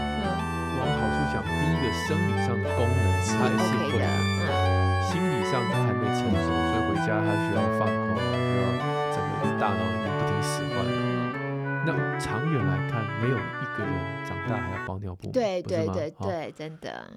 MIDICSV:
0, 0, Header, 1, 5, 480
1, 0, Start_track
1, 0, Key_signature, 2, "major"
1, 0, Tempo, 610376
1, 674, Time_signature, 3, 2, 24, 8
1, 6432, Tempo, 631579
1, 9312, Tempo, 619835
1, 11561, End_track
2, 0, Start_track
2, 0, Title_t, "Violin"
2, 0, Program_c, 0, 40
2, 0, Note_on_c, 0, 78, 86
2, 190, Note_on_c, 0, 79, 91
2, 202, Note_off_c, 0, 78, 0
2, 306, Note_on_c, 0, 81, 89
2, 317, Note_off_c, 0, 79, 0
2, 660, Note_off_c, 0, 81, 0
2, 665, Note_on_c, 0, 78, 98
2, 779, Note_off_c, 0, 78, 0
2, 784, Note_on_c, 0, 79, 88
2, 1138, Note_off_c, 0, 79, 0
2, 1143, Note_on_c, 0, 81, 97
2, 1379, Note_off_c, 0, 81, 0
2, 1384, Note_on_c, 0, 83, 95
2, 1622, Note_on_c, 0, 81, 99
2, 1633, Note_off_c, 0, 83, 0
2, 1857, Note_off_c, 0, 81, 0
2, 1862, Note_on_c, 0, 79, 90
2, 1925, Note_off_c, 0, 79, 0
2, 2106, Note_on_c, 0, 81, 111
2, 2815, Note_on_c, 0, 83, 91
2, 2827, Note_off_c, 0, 81, 0
2, 3054, Note_off_c, 0, 83, 0
2, 3059, Note_on_c, 0, 85, 103
2, 3108, Note_off_c, 0, 85, 0
2, 3178, Note_on_c, 0, 86, 105
2, 3533, Note_off_c, 0, 86, 0
2, 3541, Note_on_c, 0, 78, 111
2, 3662, Note_on_c, 0, 79, 97
2, 3674, Note_off_c, 0, 78, 0
2, 4022, Note_on_c, 0, 81, 95
2, 4034, Note_off_c, 0, 79, 0
2, 4263, Note_on_c, 0, 83, 96
2, 4275, Note_off_c, 0, 81, 0
2, 4502, Note_off_c, 0, 83, 0
2, 4510, Note_on_c, 0, 81, 93
2, 4573, Note_off_c, 0, 81, 0
2, 4747, Note_on_c, 0, 78, 86
2, 4979, Note_off_c, 0, 78, 0
2, 4989, Note_on_c, 0, 76, 104
2, 5035, Note_off_c, 0, 76, 0
2, 5106, Note_on_c, 0, 78, 96
2, 5458, Note_off_c, 0, 78, 0
2, 5470, Note_on_c, 0, 79, 93
2, 5533, Note_off_c, 0, 79, 0
2, 5707, Note_on_c, 0, 81, 88
2, 5945, Note_off_c, 0, 81, 0
2, 5948, Note_on_c, 0, 79, 87
2, 6011, Note_off_c, 0, 79, 0
2, 6185, Note_on_c, 0, 76, 82
2, 6248, Note_off_c, 0, 76, 0
2, 6427, Note_on_c, 0, 74, 100
2, 6546, Note_on_c, 0, 76, 89
2, 6558, Note_off_c, 0, 74, 0
2, 6905, Note_on_c, 0, 78, 89
2, 6916, Note_off_c, 0, 76, 0
2, 7141, Note_on_c, 0, 79, 78
2, 7152, Note_off_c, 0, 78, 0
2, 7379, Note_off_c, 0, 79, 0
2, 7383, Note_on_c, 0, 81, 86
2, 7432, Note_off_c, 0, 81, 0
2, 7508, Note_on_c, 0, 76, 86
2, 7865, Note_on_c, 0, 74, 88
2, 7877, Note_off_c, 0, 76, 0
2, 9073, Note_off_c, 0, 74, 0
2, 9319, Note_on_c, 0, 78, 58
2, 9799, Note_on_c, 0, 74, 62
2, 9811, Note_off_c, 0, 78, 0
2, 10756, Note_off_c, 0, 74, 0
2, 10760, Note_on_c, 0, 76, 59
2, 11227, Note_off_c, 0, 76, 0
2, 11235, Note_on_c, 0, 81, 68
2, 11561, Note_off_c, 0, 81, 0
2, 11561, End_track
3, 0, Start_track
3, 0, Title_t, "Oboe"
3, 0, Program_c, 1, 68
3, 0, Note_on_c, 1, 69, 62
3, 191, Note_on_c, 1, 67, 62
3, 203, Note_off_c, 1, 69, 0
3, 667, Note_off_c, 1, 67, 0
3, 672, Note_on_c, 1, 71, 62
3, 1156, Note_on_c, 1, 69, 69
3, 1168, Note_off_c, 1, 71, 0
3, 2104, Note_off_c, 1, 69, 0
3, 2108, Note_on_c, 1, 69, 65
3, 2588, Note_on_c, 1, 66, 74
3, 2599, Note_off_c, 1, 69, 0
3, 2832, Note_on_c, 1, 67, 74
3, 2844, Note_off_c, 1, 66, 0
3, 3065, Note_on_c, 1, 69, 68
3, 3077, Note_off_c, 1, 67, 0
3, 3535, Note_off_c, 1, 69, 0
3, 3540, Note_on_c, 1, 73, 65
3, 4023, Note_on_c, 1, 69, 68
3, 4035, Note_off_c, 1, 73, 0
3, 4511, Note_on_c, 1, 74, 70
3, 4523, Note_off_c, 1, 69, 0
3, 4859, Note_off_c, 1, 74, 0
3, 4993, Note_on_c, 1, 73, 64
3, 5471, Note_on_c, 1, 71, 64
3, 5483, Note_off_c, 1, 73, 0
3, 5954, Note_off_c, 1, 71, 0
3, 5961, Note_on_c, 1, 73, 68
3, 6440, Note_on_c, 1, 74, 65
3, 6452, Note_off_c, 1, 73, 0
3, 7392, Note_on_c, 1, 73, 58
3, 7403, Note_off_c, 1, 74, 0
3, 7873, Note_off_c, 1, 73, 0
3, 7877, Note_on_c, 1, 66, 58
3, 8301, Note_off_c, 1, 66, 0
3, 8357, Note_on_c, 1, 66, 63
3, 8410, Note_off_c, 1, 66, 0
3, 8472, Note_on_c, 1, 67, 67
3, 8826, Note_off_c, 1, 67, 0
3, 8830, Note_on_c, 1, 69, 68
3, 8939, Note_off_c, 1, 69, 0
3, 9067, Note_on_c, 1, 71, 65
3, 9307, Note_off_c, 1, 71, 0
3, 9317, Note_on_c, 1, 62, 64
3, 9440, Note_on_c, 1, 64, 57
3, 9452, Note_off_c, 1, 62, 0
3, 9560, Note_off_c, 1, 64, 0
3, 9566, Note_on_c, 1, 66, 63
3, 9681, Note_off_c, 1, 66, 0
3, 9693, Note_on_c, 1, 67, 62
3, 9811, Note_on_c, 1, 66, 71
3, 9822, Note_off_c, 1, 67, 0
3, 9925, Note_off_c, 1, 66, 0
3, 9937, Note_on_c, 1, 69, 60
3, 10041, Note_off_c, 1, 69, 0
3, 10046, Note_on_c, 1, 67, 62
3, 10159, Note_off_c, 1, 67, 0
3, 10176, Note_on_c, 1, 64, 62
3, 10292, Note_on_c, 1, 66, 70
3, 10303, Note_off_c, 1, 64, 0
3, 10408, Note_on_c, 1, 64, 62
3, 10420, Note_off_c, 1, 66, 0
3, 10517, Note_off_c, 1, 64, 0
3, 10522, Note_on_c, 1, 62, 66
3, 10754, Note_off_c, 1, 62, 0
3, 10761, Note_on_c, 1, 64, 65
3, 11476, Note_on_c, 1, 66, 65
3, 11488, Note_off_c, 1, 64, 0
3, 11561, Note_off_c, 1, 66, 0
3, 11561, End_track
4, 0, Start_track
4, 0, Title_t, "Lute"
4, 0, Program_c, 2, 24
4, 0, Note_on_c, 2, 38, 57
4, 0, Note_on_c, 2, 57, 47
4, 0, Note_on_c, 2, 64, 47
4, 0, Note_on_c, 2, 67, 48
4, 158, Note_off_c, 2, 38, 0
4, 188, Note_on_c, 2, 40, 52
4, 625, Note_off_c, 2, 57, 0
4, 629, Note_off_c, 2, 64, 0
4, 636, Note_off_c, 2, 67, 0
4, 636, Note_on_c, 2, 57, 52
4, 640, Note_off_c, 2, 40, 0
4, 651, Note_on_c, 2, 62, 49
4, 661, Note_on_c, 2, 66, 52
4, 672, Note_on_c, 2, 38, 55
4, 1120, Note_off_c, 2, 57, 0
4, 1122, Note_off_c, 2, 38, 0
4, 1150, Note_on_c, 2, 40, 58
4, 1598, Note_off_c, 2, 40, 0
4, 1632, Note_on_c, 2, 43, 57
4, 2066, Note_off_c, 2, 62, 0
4, 2069, Note_on_c, 2, 57, 53
4, 2071, Note_off_c, 2, 66, 0
4, 2078, Note_off_c, 2, 43, 0
4, 2082, Note_on_c, 2, 62, 55
4, 2092, Note_on_c, 2, 69, 53
4, 2105, Note_on_c, 2, 42, 57
4, 2552, Note_off_c, 2, 42, 0
4, 2581, Note_on_c, 2, 45, 60
4, 3015, Note_off_c, 2, 57, 0
4, 3031, Note_off_c, 2, 45, 0
4, 3061, Note_on_c, 2, 43, 60
4, 3498, Note_off_c, 2, 62, 0
4, 3503, Note_off_c, 2, 69, 0
4, 3508, Note_on_c, 2, 57, 53
4, 3510, Note_off_c, 2, 43, 0
4, 3519, Note_on_c, 2, 61, 54
4, 3531, Note_on_c, 2, 69, 58
4, 3545, Note_on_c, 2, 42, 61
4, 3991, Note_off_c, 2, 42, 0
4, 4022, Note_on_c, 2, 54, 64
4, 4455, Note_off_c, 2, 57, 0
4, 4460, Note_off_c, 2, 61, 0
4, 4467, Note_off_c, 2, 69, 0
4, 4470, Note_off_c, 2, 54, 0
4, 4480, Note_on_c, 2, 62, 52
4, 4492, Note_on_c, 2, 71, 54
4, 4503, Note_on_c, 2, 47, 56
4, 4950, Note_off_c, 2, 47, 0
4, 4954, Note_off_c, 2, 62, 0
4, 4958, Note_on_c, 2, 64, 56
4, 4962, Note_off_c, 2, 71, 0
4, 4972, Note_on_c, 2, 71, 53
4, 4982, Note_on_c, 2, 40, 58
4, 5432, Note_off_c, 2, 40, 0
4, 5465, Note_on_c, 2, 52, 59
4, 5909, Note_off_c, 2, 64, 0
4, 5916, Note_off_c, 2, 71, 0
4, 5919, Note_off_c, 2, 52, 0
4, 5920, Note_on_c, 2, 57, 49
4, 5933, Note_on_c, 2, 64, 51
4, 5943, Note_on_c, 2, 73, 50
4, 5954, Note_on_c, 2, 45, 57
4, 6405, Note_off_c, 2, 45, 0
4, 6405, Note_off_c, 2, 57, 0
4, 6407, Note_off_c, 2, 64, 0
4, 6410, Note_on_c, 2, 62, 49
4, 6416, Note_off_c, 2, 73, 0
4, 6420, Note_on_c, 2, 71, 50
4, 6432, Note_on_c, 2, 47, 60
4, 6875, Note_off_c, 2, 47, 0
4, 6910, Note_on_c, 2, 50, 55
4, 7345, Note_off_c, 2, 62, 0
4, 7350, Note_off_c, 2, 71, 0
4, 7352, Note_on_c, 2, 57, 47
4, 7356, Note_off_c, 2, 50, 0
4, 7366, Note_on_c, 2, 61, 45
4, 7377, Note_on_c, 2, 67, 46
4, 7389, Note_on_c, 2, 45, 51
4, 7831, Note_off_c, 2, 57, 0
4, 7837, Note_off_c, 2, 61, 0
4, 7840, Note_on_c, 2, 57, 44
4, 7841, Note_off_c, 2, 45, 0
4, 7851, Note_off_c, 2, 67, 0
4, 7854, Note_on_c, 2, 62, 46
4, 7862, Note_off_c, 2, 62, 0
4, 7865, Note_on_c, 2, 66, 49
4, 7877, Note_on_c, 2, 50, 52
4, 8325, Note_off_c, 2, 57, 0
4, 8328, Note_off_c, 2, 50, 0
4, 8356, Note_on_c, 2, 47, 54
4, 8805, Note_off_c, 2, 47, 0
4, 8835, Note_on_c, 2, 49, 49
4, 9277, Note_on_c, 2, 57, 38
4, 9278, Note_off_c, 2, 66, 0
4, 9285, Note_off_c, 2, 49, 0
4, 9287, Note_on_c, 2, 66, 38
4, 9311, Note_on_c, 2, 50, 43
4, 9765, Note_off_c, 2, 57, 0
4, 9766, Note_off_c, 2, 50, 0
4, 9796, Note_on_c, 2, 49, 43
4, 10245, Note_off_c, 2, 49, 0
4, 10272, Note_on_c, 2, 47, 40
4, 10711, Note_off_c, 2, 66, 0
4, 10719, Note_on_c, 2, 57, 38
4, 10723, Note_off_c, 2, 47, 0
4, 10731, Note_on_c, 2, 64, 37
4, 10741, Note_on_c, 2, 67, 38
4, 10753, Note_on_c, 2, 49, 43
4, 11202, Note_off_c, 2, 49, 0
4, 11236, Note_on_c, 2, 47, 45
4, 11561, Note_off_c, 2, 47, 0
4, 11561, Note_off_c, 2, 57, 0
4, 11561, Note_off_c, 2, 64, 0
4, 11561, Note_off_c, 2, 67, 0
4, 11561, End_track
5, 0, Start_track
5, 0, Title_t, "Cello"
5, 0, Program_c, 3, 42
5, 0, Note_on_c, 3, 38, 67
5, 195, Note_on_c, 3, 40, 68
5, 207, Note_off_c, 3, 38, 0
5, 674, Note_off_c, 3, 40, 0
5, 678, Note_on_c, 3, 38, 73
5, 1147, Note_off_c, 3, 38, 0
5, 1150, Note_on_c, 3, 40, 74
5, 1620, Note_off_c, 3, 40, 0
5, 1632, Note_on_c, 3, 43, 72
5, 2100, Note_off_c, 3, 43, 0
5, 2107, Note_on_c, 3, 42, 82
5, 2575, Note_off_c, 3, 42, 0
5, 2585, Note_on_c, 3, 45, 81
5, 3055, Note_off_c, 3, 45, 0
5, 3064, Note_on_c, 3, 43, 76
5, 3533, Note_off_c, 3, 43, 0
5, 3541, Note_on_c, 3, 42, 85
5, 3989, Note_off_c, 3, 42, 0
5, 4018, Note_on_c, 3, 54, 78
5, 4490, Note_off_c, 3, 54, 0
5, 4502, Note_on_c, 3, 47, 70
5, 4976, Note_on_c, 3, 40, 79
5, 4988, Note_off_c, 3, 47, 0
5, 5460, Note_off_c, 3, 40, 0
5, 5465, Note_on_c, 3, 52, 74
5, 5941, Note_off_c, 3, 52, 0
5, 5948, Note_on_c, 3, 45, 70
5, 6436, Note_on_c, 3, 47, 74
5, 6448, Note_off_c, 3, 45, 0
5, 6908, Note_off_c, 3, 47, 0
5, 6911, Note_on_c, 3, 50, 72
5, 7386, Note_on_c, 3, 45, 67
5, 7398, Note_off_c, 3, 50, 0
5, 7864, Note_off_c, 3, 45, 0
5, 7869, Note_on_c, 3, 50, 66
5, 8345, Note_off_c, 3, 50, 0
5, 8356, Note_on_c, 3, 47, 68
5, 8826, Note_off_c, 3, 47, 0
5, 8831, Note_on_c, 3, 49, 68
5, 9304, Note_off_c, 3, 49, 0
5, 9316, Note_on_c, 3, 50, 61
5, 9769, Note_off_c, 3, 50, 0
5, 9802, Note_on_c, 3, 49, 59
5, 10248, Note_off_c, 3, 49, 0
5, 10278, Note_on_c, 3, 47, 58
5, 10726, Note_off_c, 3, 47, 0
5, 10758, Note_on_c, 3, 49, 60
5, 11204, Note_off_c, 3, 49, 0
5, 11237, Note_on_c, 3, 47, 61
5, 11561, Note_off_c, 3, 47, 0
5, 11561, End_track
0, 0, End_of_file